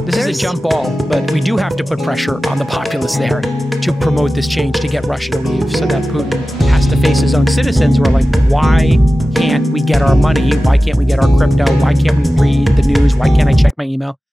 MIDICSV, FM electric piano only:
0, 0, Header, 1, 2, 480
1, 0, Start_track
1, 0, Key_signature, 4, "minor"
1, 0, Tempo, 576923
1, 1656, Time_signature, 4, 2, 24, 8
1, 11402, End_track
2, 0, Start_track
2, 0, Title_t, "FM electric piano"
2, 0, Program_c, 0, 5
2, 0, Control_c, 0, 64, 127
2, 0, Note_on_c, 0, 49, 88
2, 0, Note_on_c, 0, 57, 79
2, 0, Note_on_c, 0, 63, 77
2, 0, Note_on_c, 0, 67, 76
2, 0, Note_on_c, 0, 71, 98
2, 264, Note_off_c, 0, 49, 0
2, 266, Note_off_c, 0, 57, 0
2, 269, Note_off_c, 0, 63, 0
2, 271, Note_off_c, 0, 67, 0
2, 301, Note_off_c, 0, 71, 0
2, 685, Note_on_c, 0, 49, 83
2, 690, Note_on_c, 0, 54, 74
2, 696, Note_on_c, 0, 63, 79
2, 701, Note_on_c, 0, 64, 79
2, 706, Control_c, 0, 64, 0
2, 706, Note_on_c, 0, 68, 96
2, 834, Control_c, 0, 64, 127
2, 887, Note_off_c, 0, 49, 0
2, 890, Note_off_c, 0, 54, 0
2, 893, Note_off_c, 0, 63, 0
2, 895, Note_off_c, 0, 64, 0
2, 897, Note_off_c, 0, 68, 0
2, 924, Note_on_c, 0, 49, 77
2, 930, Note_on_c, 0, 54, 71
2, 935, Note_on_c, 0, 63, 73
2, 940, Note_on_c, 0, 64, 75
2, 945, Note_on_c, 0, 68, 92
2, 1381, Note_off_c, 0, 49, 0
2, 1383, Note_off_c, 0, 54, 0
2, 1386, Note_off_c, 0, 63, 0
2, 1388, Note_off_c, 0, 64, 0
2, 1391, Note_off_c, 0, 68, 0
2, 1644, Note_on_c, 0, 52, 83
2, 1652, Note_on_c, 0, 59, 76
2, 1658, Note_on_c, 0, 61, 74
2, 1665, Note_on_c, 0, 68, 90
2, 1667, Control_c, 0, 64, 0
2, 1796, Control_c, 0, 64, 127
2, 1900, Note_off_c, 0, 68, 0
2, 2136, Note_on_c, 0, 80, 60
2, 2142, Note_on_c, 0, 71, 49
2, 2258, Note_off_c, 0, 52, 0
2, 2261, Note_off_c, 0, 80, 0
2, 2262, Note_off_c, 0, 59, 0
2, 2264, Note_off_c, 0, 71, 0
2, 2265, Note_off_c, 0, 61, 0
2, 2268, Note_on_c, 0, 76, 68
2, 2273, Note_on_c, 0, 68, 56
2, 2370, Note_off_c, 0, 76, 0
2, 2373, Note_off_c, 0, 68, 0
2, 2378, Note_on_c, 0, 73, 66
2, 2383, Note_on_c, 0, 64, 58
2, 2502, Note_off_c, 0, 73, 0
2, 2505, Note_off_c, 0, 64, 0
2, 2509, Note_on_c, 0, 71, 66
2, 2515, Note_on_c, 0, 63, 56
2, 2607, Note_on_c, 0, 49, 86
2, 2614, Note_on_c, 0, 57, 75
2, 2621, Note_on_c, 0, 59, 78
2, 2625, Control_c, 0, 64, 0
2, 2628, Note_on_c, 0, 68, 92
2, 2736, Note_off_c, 0, 71, 0
2, 2740, Note_off_c, 0, 63, 0
2, 2770, Control_c, 0, 64, 127
2, 2808, Note_off_c, 0, 49, 0
2, 2812, Note_off_c, 0, 57, 0
2, 2815, Note_off_c, 0, 59, 0
2, 2818, Note_off_c, 0, 68, 0
2, 2845, Note_on_c, 0, 49, 82
2, 2852, Note_on_c, 0, 57, 74
2, 2859, Note_on_c, 0, 59, 76
2, 2866, Note_on_c, 0, 68, 90
2, 3301, Note_off_c, 0, 49, 0
2, 3305, Note_off_c, 0, 57, 0
2, 3308, Note_off_c, 0, 59, 0
2, 3312, Note_off_c, 0, 68, 0
2, 3326, Note_on_c, 0, 37, 84
2, 3331, Note_on_c, 0, 51, 80
2, 3336, Note_on_c, 0, 57, 79
2, 3342, Note_on_c, 0, 59, 79
2, 3345, Control_c, 0, 64, 0
2, 3346, Note_on_c, 0, 67, 92
2, 3488, Control_c, 0, 64, 127
2, 4103, Note_off_c, 0, 37, 0
2, 4106, Note_off_c, 0, 51, 0
2, 4108, Note_off_c, 0, 57, 0
2, 4111, Note_off_c, 0, 59, 0
2, 4114, Note_off_c, 0, 67, 0
2, 4525, Note_on_c, 0, 37, 85
2, 4531, Note_on_c, 0, 52, 80
2, 4536, Note_on_c, 0, 56, 78
2, 4542, Note_on_c, 0, 63, 78
2, 4547, Control_c, 0, 64, 0
2, 4547, Note_on_c, 0, 66, 91
2, 4682, Control_c, 0, 64, 127
2, 4727, Note_off_c, 0, 37, 0
2, 4730, Note_off_c, 0, 52, 0
2, 4733, Note_off_c, 0, 56, 0
2, 4736, Note_off_c, 0, 63, 0
2, 4738, Note_off_c, 0, 66, 0
2, 4766, Note_on_c, 0, 37, 80
2, 4771, Note_on_c, 0, 52, 75
2, 4777, Note_on_c, 0, 56, 75
2, 4781, Note_on_c, 0, 63, 73
2, 4787, Note_on_c, 0, 65, 70
2, 4841, Note_off_c, 0, 65, 0
2, 4841, Note_on_c, 0, 66, 91
2, 5221, Note_off_c, 0, 37, 0
2, 5224, Note_off_c, 0, 52, 0
2, 5227, Note_off_c, 0, 56, 0
2, 5229, Note_off_c, 0, 63, 0
2, 5259, Note_off_c, 0, 66, 0
2, 5485, Note_on_c, 0, 52, 87
2, 5492, Note_on_c, 0, 59, 75
2, 5499, Note_on_c, 0, 61, 75
2, 5506, Control_c, 0, 64, 0
2, 5506, Note_on_c, 0, 68, 95
2, 5657, Control_c, 0, 64, 127
2, 5716, Note_off_c, 0, 52, 0
2, 5719, Note_off_c, 0, 59, 0
2, 5723, Note_off_c, 0, 61, 0
2, 5726, Note_off_c, 0, 68, 0
2, 5859, Note_on_c, 0, 52, 88
2, 5866, Note_on_c, 0, 59, 76
2, 5872, Note_on_c, 0, 61, 81
2, 5879, Note_on_c, 0, 68, 90
2, 6226, Note_off_c, 0, 52, 0
2, 6229, Note_off_c, 0, 59, 0
2, 6232, Note_off_c, 0, 61, 0
2, 6236, Note_off_c, 0, 68, 0
2, 6446, Note_on_c, 0, 48, 69
2, 6453, Note_on_c, 0, 57, 75
2, 6460, Note_on_c, 0, 59, 74
2, 6465, Control_c, 0, 64, 0
2, 6467, Note_on_c, 0, 68, 90
2, 6500, Note_on_c, 0, 49, 84
2, 6510, Note_off_c, 0, 48, 0
2, 6626, Control_c, 0, 64, 127
2, 7062, Note_off_c, 0, 57, 0
2, 7066, Note_off_c, 0, 59, 0
2, 7069, Note_off_c, 0, 68, 0
2, 7086, Note_off_c, 0, 49, 0
2, 7166, Note_on_c, 0, 51, 93
2, 7173, Note_on_c, 0, 57, 82
2, 7180, Note_on_c, 0, 59, 83
2, 7187, Note_on_c, 0, 67, 95
2, 7188, Control_c, 0, 64, 0
2, 7323, Control_c, 0, 64, 127
2, 7651, Note_off_c, 0, 51, 0
2, 7654, Note_off_c, 0, 57, 0
2, 7658, Note_off_c, 0, 59, 0
2, 7661, Note_off_c, 0, 67, 0
2, 7778, Note_on_c, 0, 51, 86
2, 7785, Note_on_c, 0, 57, 78
2, 7793, Note_on_c, 0, 59, 77
2, 7799, Note_on_c, 0, 67, 91
2, 8145, Note_off_c, 0, 51, 0
2, 8149, Note_off_c, 0, 57, 0
2, 8152, Note_off_c, 0, 59, 0
2, 8156, Note_off_c, 0, 67, 0
2, 8366, Note_on_c, 0, 52, 82
2, 8374, Note_on_c, 0, 56, 78
2, 8380, Note_on_c, 0, 63, 75
2, 8386, Control_c, 0, 64, 0
2, 8388, Note_on_c, 0, 66, 92
2, 8539, Control_c, 0, 64, 127
2, 8979, Note_off_c, 0, 52, 0
2, 8983, Note_off_c, 0, 56, 0
2, 8986, Note_off_c, 0, 63, 0
2, 8990, Note_off_c, 0, 66, 0
2, 9325, Note_on_c, 0, 52, 88
2, 9332, Note_on_c, 0, 59, 81
2, 9340, Note_on_c, 0, 61, 78
2, 9345, Control_c, 0, 64, 0
2, 9346, Note_on_c, 0, 68, 98
2, 9512, Control_c, 0, 64, 127
2, 9556, Note_off_c, 0, 52, 0
2, 9559, Note_off_c, 0, 59, 0
2, 9563, Note_off_c, 0, 61, 0
2, 9566, Note_off_c, 0, 68, 0
2, 9698, Note_on_c, 0, 51, 71
2, 9705, Note_on_c, 0, 59, 75
2, 9712, Note_on_c, 0, 61, 78
2, 9719, Note_on_c, 0, 68, 96
2, 9752, Note_off_c, 0, 51, 0
2, 9752, Note_on_c, 0, 52, 83
2, 10069, Note_off_c, 0, 59, 0
2, 10072, Note_off_c, 0, 61, 0
2, 10075, Note_off_c, 0, 68, 0
2, 10092, Note_off_c, 0, 52, 0
2, 10285, Note_on_c, 0, 49, 80
2, 10292, Note_on_c, 0, 57, 78
2, 10299, Note_on_c, 0, 59, 76
2, 10305, Control_c, 0, 64, 0
2, 10306, Note_on_c, 0, 68, 96
2, 10467, Control_c, 0, 64, 127
2, 10898, Note_off_c, 0, 49, 0
2, 10902, Note_off_c, 0, 57, 0
2, 10905, Note_off_c, 0, 59, 0
2, 10909, Note_off_c, 0, 68, 0
2, 11006, Note_on_c, 0, 51, 92
2, 11013, Note_on_c, 0, 57, 84
2, 11019, Note_on_c, 0, 59, 78
2, 11026, Control_c, 0, 64, 0
2, 11027, Note_on_c, 0, 67, 99
2, 11166, Control_c, 0, 64, 127
2, 11402, Note_off_c, 0, 51, 0
2, 11402, Note_off_c, 0, 57, 0
2, 11402, Note_off_c, 0, 59, 0
2, 11402, Note_off_c, 0, 67, 0
2, 11402, End_track
0, 0, End_of_file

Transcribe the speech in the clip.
This There's, is a jump ball, but we do have to put pressure on the populace there to promote this change to get Russia to leave, so that Putin has to face his own citizens who are like, why can't we get our money? Why can't we get our crypto? Why can't we read the news? Why can't I check my email?